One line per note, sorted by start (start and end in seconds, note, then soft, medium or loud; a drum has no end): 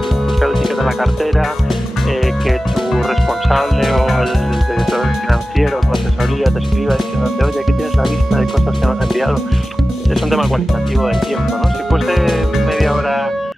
0.00 1.93 G#4 medium
0.00 1.96 B4 loud
0.00 muted clean electric guitar stroke soft
0.00 snare soft
0.11 0.33 C#2 loud
0.11 0.30 B3 medium
0.11 0.31 D#4 medium
0.11 0.31 F4 loud
0.11 0.31 C#5 loud
0.11 kick loud
0.11 closed hi-hat loud
0.27 snare soft
0.37 muted clean electric guitar stroke soft
0.37 kick loud
0.37 closed hi-hat medium
0.53 0.63 B1 loud
0.53 0.64 B3 soft
0.53 0.64 D#4 medium
0.53 0.64 F4 medium
0.53 0.64 C#5 medium
0.53 snare soft
0.64 muted clean electric guitar stroke soft
0.64 snare loud
0.64 closed hi-hat loud
0.80 0.89 C#2 medium
0.80 0.89 B3 medium
0.80 0.90 D#4 medium
0.80 0.90 F4 medium
0.80 0.90 C#5 medium
0.90 muted clean electric guitar stroke soft
0.90 closed hi-hat medium
1.06 1.15 B1 medium
1.06 muted clean electric guitar stroke soft
1.06 kick loud
1.06 snare soft
1.17 muted clean electric guitar stroke soft
1.17 closed hi-hat medium
1.33 1.42 B1 medium
1.33 muted clean electric guitar stroke soft
1.33 kick loud
1.43 1.59 B3 medium
1.43 1.59 D#4 medium
1.43 1.59 F4 medium
1.43 1.58 C#5 medium
1.43 open hi-hat medium
1.59 1.70 C#2 medium
1.59 1.71 B3 medium
1.59 1.71 D#4 medium
1.59 1.71 F4 medium
1.59 1.70 C#5 medium
1.59 kick medium
1.59 closed hi-hat medium
1.70 1.83 B1 loud
1.70 snare loud
1.70 closed hi-hat medium
1.86 muted clean electric guitar stroke soft
1.86 closed hi-hat medium
1.96 2.10 C2 loud
1.96 2.18 B3 medium
1.96 2.12 D#4 medium
1.96 2.12 F4 loud
1.96 2.11 C#5 loud
1.96 snare soft
1.96 closed hi-hat medium
2.12 muted clean electric guitar stroke soft
2.22 2.45 C#2 loud
2.22 2.42 B3 medium
2.22 2.42 D#4 medium
2.22 2.42 F4 loud
2.22 6.15 B4 medium
2.22 2.43 C#5 loud
2.22 2.48 C#5 loud
2.22 kick loud
2.22 closed hi-hat loud
2.39 snare soft
2.49 2.61 E5 medium
2.49 muted clean electric guitar stroke medium
2.49 kick loud
2.49 closed hi-hat medium
2.65 2.74 B1 loud
2.65 2.75 B3 soft
2.65 2.75 D#4 soft
2.65 2.75 F4 medium
2.65 2.76 C#5 medium
2.65 snare soft
2.75 2.87 E5 medium
2.75 muted clean electric guitar stroke soft
2.75 snare loud
2.75 closed hi-hat medium
2.92 3.01 C#2 medium
2.92 3.01 B3 medium
2.92 3.01 D#4 medium
2.92 3.02 F4 medium
2.92 3.02 C#5 medium
3.01 3.55 F5 loud
3.01 closed hi-hat medium
3.18 3.27 B1 medium
3.18 muted clean electric guitar stroke medium
3.18 kick medium
3.18 snare soft
3.29 muted clean electric guitar stroke soft
3.29 closed hi-hat medium
3.44 3.54 B1 loud
3.44 muted clean electric guitar stroke soft
3.44 kick medium
3.53 3.71 B3 medium
3.53 3.70 D#4 medium
3.53 3.70 F4 medium
3.53 3.70 C#5 medium
3.53 4.08 E5 loud
3.53 open hi-hat medium
3.71 3.82 C#2 medium
3.71 3.83 B3 medium
3.71 3.83 D#4 medium
3.71 3.82 F4 medium
3.71 3.82 C#5 medium
3.71 kick loud
3.71 closed hi-hat medium
3.82 3.95 B1 loud
3.82 snare loud
3.82 closed hi-hat medium
3.98 muted clean electric guitar stroke medium
3.98 kick loud
3.98 closed hi-hat medium
4.06 4.21 C2 loud
4.06 4.27 B3 medium
4.06 4.23 D#4 medium
4.06 4.23 F4 medium
4.06 4.23 C#5 medium
4.06 4.35 F5 loud
4.06 closed hi-hat medium
4.24 muted clean electric guitar stroke medium
4.24 snare soft
4.33 4.57 C#2 loud
4.33 4.54 B3 medium
4.33 4.54 D#4 medium
4.33 4.54 F4 medium
4.33 4.54 C#5 medium
4.33 6.19 G#5 loud
4.33 kick loud
4.33 closed hi-hat loud
4.52 snare soft
4.61 muted clean electric guitar stroke soft
4.61 kick loud
4.61 closed hi-hat medium
4.77 4.86 B1 medium
4.77 4.87 B3 medium
4.77 4.87 D#4 medium
4.77 4.87 F4 soft
4.77 4.88 C#5 medium
4.77 snare soft
4.87 muted clean electric guitar stroke soft
4.87 snare loud
4.87 closed hi-hat medium
5.03 5.12 C#2 medium
5.03 5.13 B3 medium
5.03 5.13 D#4 medium
5.03 5.14 F4 medium
5.03 5.14 C#5 medium
5.14 muted clean electric guitar stroke soft
5.14 closed hi-hat medium
5.29 5.39 B1 medium
5.29 muted clean electric guitar stroke medium
5.29 kick loud
5.29 snare soft
5.40 muted clean electric guitar stroke soft
5.40 closed hi-hat medium
5.56 5.65 B1 medium
5.56 muted clean electric guitar stroke soft
5.56 kick medium
5.66 5.82 B3 medium
5.66 5.82 D#4 medium
5.66 5.82 F4 medium
5.66 5.81 C#5 medium
5.66 closed hi-hat medium
5.82 5.93 C#2 medium
5.82 5.92 B3 medium
5.82 5.93 D#4 medium
5.82 5.93 F4 medium
5.82 5.93 C#5 medium
5.82 kick loud
5.82 closed hi-hat soft
5.93 6.06 B1 loud
5.93 muted clean electric guitar stroke soft
5.93 snare loud
5.93 closed hi-hat loud
6.09 kick loud
6.19 6.33 C2 loud
6.19 6.36 B3 medium
6.19 6.35 D#4 medium
6.19 6.35 F4 medium
6.19 6.35 C#5 medium
6.19 snare soft
6.19 closed hi-hat medium
6.36 muted clean electric guitar stroke medium
6.46 6.68 C#2 loud
6.46 6.58 F3 medium
6.46 10.38 C#5 loud
6.46 kick loud
6.46 closed hi-hat loud
6.63 snare soft
6.72 6.85 G#3 medium
6.72 kick loud
6.72 closed hi-hat medium
6.88 6.97 B1 loud
6.88 muted clean electric guitar stroke soft
6.88 snare soft
6.99 snare loud
6.99 closed hi-hat loud
7.14 7.23 C#2 medium
7.25 7.38 B3 medium
7.25 closed hi-hat medium
7.41 7.50 B1 medium
7.41 kick medium
7.41 snare soft
7.51 muted fingered electric bass stroke soft
7.51 muted clean electric guitar stroke soft
7.51 closed hi-hat medium
7.68 7.77 B1 loud
7.68 7.76 C#4 medium
7.68 kick medium
7.78 7.90 B3 medium
7.78 open hi-hat medium
7.94 8.04 C#2 medium
7.94 kick loud
7.94 closed hi-hat medium
8.04 8.17 B1 medium
8.04 snare loud
8.04 closed hi-hat loud
8.20 kick loud
8.20 closed hi-hat medium
8.31 8.44 C2 loud
8.31 8.43 G#3 medium
8.31 closed hi-hat medium
8.47 snare soft
8.57 8.80 C#2 loud
8.57 8.70 F3 medium
8.57 kick loud
8.57 closed hi-hat loud
8.73 snare soft
8.83 8.96 G#3 medium
8.83 kick medium
8.83 closed hi-hat medium
9.00 9.08 B1 loud
9.00 muted clean electric guitar stroke soft
9.00 snare soft
9.10 muted fingered electric bass stroke soft
9.10 snare loud
9.10 closed hi-hat loud
9.26 9.35 C#2 medium
9.36 9.49 B3 medium
9.36 closed hi-hat medium
9.52 9.61 B1 medium
9.52 kick medium
9.52 snare soft
9.63 muted clean electric guitar stroke soft
9.63 closed hi-hat medium
9.79 9.88 B1 medium
9.79 9.87 C#4 medium
9.79 kick medium
9.89 10.02 B3 medium
9.89 open hi-hat medium
10.05 10.16 C#2 medium
10.05 kick loud
10.16 10.29 B1 medium
10.16 snare loud
10.16 closed hi-hat medium
10.32 10.40 G#3 medium
10.32 closed hi-hat medium
10.42 10.56 C2 medium
10.42 muted clean electric guitar stroke soft
10.42 snare soft
10.42 closed hi-hat medium
10.58 10.66 F3 medium
10.69 10.91 C#2 loud
10.69 10.81 F3 medium
10.69 10.88 B3 medium
10.69 10.88 D#4 medium
10.69 10.89 F4 medium
10.69 10.89 C#5 loud
10.69 10.82 C#5 loud
10.69 kick loud
10.69 closed hi-hat loud
10.85 snare soft
10.95 11.07 G#3 medium
10.95 11.50 E5 loud
10.95 muted clean electric guitar stroke soft
10.95 kick loud
10.95 closed hi-hat medium
11.11 11.20 B1 loud
11.11 11.21 B3 medium
11.11 11.21 D#4 medium
11.11 11.21 F4 medium
11.11 11.21 C#5 medium
11.11 muted clean electric guitar stroke medium
11.11 snare soft
11.22 muted clean electric guitar stroke soft
11.22 snare loud
11.22 closed hi-hat medium
11.37 11.47 C#2 medium
11.37 11.47 B3 medium
11.37 11.47 D#4 medium
11.37 11.47 F4 medium
11.37 11.47 C#5 medium
11.48 11.60 B3 medium
11.48 12.01 F5 loud
11.48 closed hi-hat medium
11.64 11.73 B1 loud
11.64 muted clean electric guitar stroke medium
11.64 kick medium
11.64 snare soft
11.74 12.78 G#4 loud
11.74 muted clean electric guitar stroke soft
11.74 muted fingered electric bass stroke medium
11.74 closed hi-hat medium
11.90 11.99 B1 medium
11.90 11.98 C#4 medium
11.90 muted clean electric guitar stroke soft
11.90 kick medium
12.00 12.16 B3 medium
12.00 12.13 B3 medium
12.00 12.16 D#4 medium
12.00 12.15 F4 medium
12.00 12.50 C#5 loud
12.00 12.15 C#5 medium
12.00 open hi-hat medium
12.16 12.28 C#2 loud
12.16 12.28 B3 medium
12.16 12.28 D#4 medium
12.16 12.28 F4 medium
12.16 12.28 C#5 medium
12.16 kick loud
12.16 closed hi-hat medium
12.28 12.41 B1 medium
12.28 snare loud
12.28 closed hi-hat medium
12.43 muted clean electric guitar stroke soft
12.43 kick medium
12.43 closed hi-hat soft
12.53 12.67 C2 loud
12.53 12.66 G#3 medium
12.53 12.73 B3 medium
12.53 12.69 D#4 medium
12.53 12.69 F4 medium
12.53 13.52 C#5 loud
12.53 12.69 C#5 loud
12.53 closed hi-hat medium
12.70 muted clean electric guitar stroke soft
12.70 snare soft
12.80 12.99 C#2 loud
12.80 12.99 B3 loud
12.80 12.99 D#4 loud
12.80 12.99 F4 loud
12.80 12.94 G#4 medium
12.80 12.99 C#5 loud
12.80 kick loud
12.80 snare loud
12.80 crash medium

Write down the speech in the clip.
buscar el ticket en la cartera, eh, que tu responsable o el, director financiero, tu asesoría te escriba diciéndote, oye, aquí tienes la lista de cosas que me has enviado. Es un tema cualitativo del tiempo, ¿no? Si fuese media hora